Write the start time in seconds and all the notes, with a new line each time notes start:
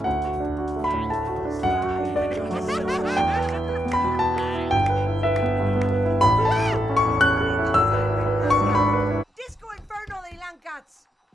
0.04 D2 F#5
0.24 F#4
0.40 D4
0.58 F#4
0.76 A3
0.84 B5
0.94 A2
1.10 A3 A5
1.27 F#4
1.45 D4
1.63 F#2 F#5
1.82 F#4
1.99 D4
2.16 F#4 D5
2.37 A3
2.50 F#3
2.68 A3
2.85 F#4
3.02 D4
3.17 E2 G5
3.36 B4
3.53 E4
3.69 B4
3.85 B3
3.93 B5
4.04 B2
4.19 B3 A5
4.37 B4
4.54 E4
4.71 G1 G5
4.90 B4
5.06 E4
5.23 B4 E5
5.42 B3
5.59 G2
5.76 B3
5.91 B4
6.05 E4
6.21 A1 B5
6.38 A4
6.45 A5
6.56 E4
6.72 A4
6.89 C#4
6.97 C#6
7.05 E2
7.21 C#4 F#6
7.41 A4
7.58 E4
7.74 G#1 E6
7.92 B4
8.09 E4
8.26 B4
8.43 D4
8.50 C#6
8.61 G#2
8.75 D4 B5
8.93 B4
9.11 E4